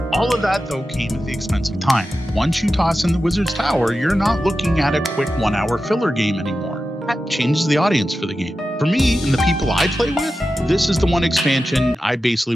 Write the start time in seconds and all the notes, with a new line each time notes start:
Already playing: C3 D#3 A#3 D4 D#4 G4 A#4 C5 D#5 F5
0.14 A#1 G4 D#5, closed hi-hat
0.30 finger snap, closed hi-hat
0.54 closed hi-hat
0.71 muted fingered electric bass stroke, closed hi-hat
0.94 A#1, closed hi-hat
1.10 F#1 E3 G#3 A3 C#4 E4 F#5, closed hi-hat
1.34 closed hi-hat
1.49 G#1, kick, closed hi-hat
1.73 F#2
1.90 finger snap, closed hi-hat
2.11 B1, kick, closed hi-hat
2.29 E1, kick
2.53 closed hi-hat
2.68 F1 F3 G3 G#3 D#4 G4, kick, closed hi-hat
2.91 closed hi-hat
3.08 kick, closed hi-hat
3.31 G#1, closed hi-hat
3.46 D#4 C5, finger snap, closed hi-hat
3.70 closed hi-hat
3.87 muted fingered electric bass stroke, closed hi-hat
4.10 G1, closed hi-hat
4.25 E1 E3 G3 D4 F#4 D5 F#5, kick, closed hi-hat
4.50 closed hi-hat
4.65 E1 E4 C#5, kick, closed hi-hat
4.88 E2 F#4 D5
5.05 G4 E5, finger snap, closed hi-hat
5.27 kick, closed hi-hat
5.45 B1
5.68 closed hi-hat
5.83 C3 D3 D#3 G3 A#3 C4 G4 D#5
6.46 D#4 C5
7.02 D4 A#4
7.35 B4
7.41 E3 F#3 A3 C#4 E4 F#4 G#4 A4
8.59 D#5
8.98 F1 F3 G#3 C4 D#4 G4, kick, closed hi-hat, crash
9.38 G5 C6, kick, closed hi-hat
9.62 G#1
9.78 clap, closed hi-hat
10.17 F5, muted fingered electric bass stroke, open hi-hat
10.40 G1 E5
10.56 E1 D3 E3 G3 B3, closed hi-hat
10.60 F#4
10.96 E1, kick, closed hi-hat
11.20 E2
11.37 clap, closed hi-hat
11.75 B1 D#5, closed hi-hat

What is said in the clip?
All of that, though, came at the expense of time. Once you toss in the Wizard's Tower, you're not looking at a quick one hour filler game anymore. That changes the audience for the game. For me and the people I play with, this is the one expansion I basically